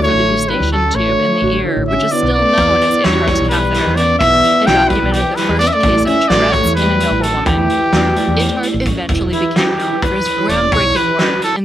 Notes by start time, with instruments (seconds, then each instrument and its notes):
0.01 tine electric piano D3 D4 F#4 C#5, trombone A3, vibraphone E4, trumpet C#5
0.14 fretless electric bass A1
0.25 vibraphone D4
0.49 trombone G3, vibraphone E4, trumpet B4
0.60 fretless electric bass D2
0.72 trombone F#3, vibraphone C#4, trumpet A4
0.94 fretless electric bass A1, trombone A3, vibraphone D4, trumpet C#5
1.06 tine electric piano D3 D4 F#4 C#5
1.41 fretless electric bass A1, tine electric piano D3 D4 F#4 C#5, vibraphone F#4
1.64 tine electric piano D3 D4 F#4 C#5, vibraphone E4
1.76 fretless electric bass A1
1.88 trombone C#4, vibraphone D4, trumpet E5
2.11 trombone B3, vibraphone E4, trumpet D5
2.23 fretless electric bass B1
2.34 trombone B3, vibraphone C#4, trumpet D5
2.58 fretless electric bass E2, vibraphone E4, kick, closed hi-hat
2.69 tine electric piano E3 E4 G4 D5
2.81 closed hi-hat
3.03 fretless electric bass E2, tine electric piano E3 E4 G4 C#5, trombone G3, vibraphone F#4, trumpet C#5, snare, closed hi-hat
3.26 tine electric piano E3 E4 G4 D5, vibraphone E4, kick, snare, closed hi-hat
3.40 fretless electric bass B1
3.49 trombone G3, vibraphone D4, trumpet B4, closed hi-hat
3.74 vibraphone E4, snare, closed hi-hat
3.86 fretless electric bass E2
3.95 trombone B3, vibraphone C#4, trumpet D5, closed hi-hat
4.19 fretless electric bass B1, trombone B3, vibraphone E4, trumpet E5, kick, closed hi-hat
4.31 tine electric piano E3 E4 G4 D5
4.43 closed hi-hat
4.66 fretless electric bass B1, tine electric piano E3 E4 G4 D5, trombone E4, vibraphone F#4, trumpet G5, snare, closed hi-hat
4.89 tine electric piano E3 E4 G4 D5, trombone G3, vibraphone E4, trumpet B4, kick, closed hi-hat
5.02 fretless electric bass B1
5.12 trombone E3, vibraphone D4, trumpet G4, closed hi-hat
5.35 trombone G3, vibraphone E4, trumpet B4, snare, closed hi-hat
5.49 fretless electric bass E2
5.59 trombone B3, vibraphone C#4, trumpet D5, closed hi-hat
5.67 trombone C#4, trumpet E5
5.73 trombone A3, trumpet D5
5.83 fretless electric bass A1, vibraphone E4, kick, closed hi-hat
5.94 tine electric piano A3 E4 G4 D5
6.05 trombone C#4, trumpet E5, closed hi-hat
6.28 fretless electric bass A1, tine electric piano A3 E4 G4 D5, trombone A3, vibraphone F#4, trumpet D5, snare, closed hi-hat
6.52 tine electric piano A3 E4 G4 E5, trombone A3, vibraphone E4, trumpet C#5, kick, closed hi-hat
6.64 fretless electric bass E2
6.75 trombone G3, vibraphone D4, trumpet B4, closed hi-hat
7.00 vibraphone E4, closed hi-hat
7.11 fretless electric bass A1
7.22 trombone F#3, vibraphone C#4, trumpet A4, closed hi-hat
7.46 fretless electric bass E2, trombone E3, vibraphone E4, trumpet G4, kick, closed hi-hat
7.57 tine electric piano A3 E4 G4 E5
7.70 closed hi-hat
7.92 fretless electric bass E2, tine electric piano A3 E4 G4 D5, vibraphone F#4, snare, closed hi-hat
8.16 tine electric piano A3 E4 G4 D5, vibraphone E4, closed hi-hat
8.27 fretless electric bass E2
8.39 vibraphone D4, closed hi-hat
8.63 vibraphone E4, closed hi-hat
8.74 fretless electric bass A1
8.86 vibraphone C#4, kick, closed hi-hat
9.09 fretless electric bass E1, vibraphone E4, kick, closed hi-hat
9.32 tine electric piano E3 E4 G4 B4, trumpet E4, closed hi-hat
9.56 vibraphone F#4, trumpet G4, snare, closed hi-hat
9.79 vibraphone E4, closed hi-hat
9.90 tine electric piano E3 E4 G4 B4
10.02 vibraphone D4, trumpet B4, kick, closed hi-hat
10.25 vibraphone E4, closed hi-hat
10.37 tine electric piano E3 E4 G4 C#5
10.49 fretless electric bass E1, vibraphone C#4, trumpet D5, closed hi-hat
10.72 fretless electric bass B1, vibraphone E4, trumpet C#5, kick, closed hi-hat
10.95 tine electric piano E3 E4 G4 B4, trumpet B4, closed hi-hat
11.19 vibraphone F#4, snare, closed hi-hat
11.42 vibraphone E4, trumpet A4, closed hi-hat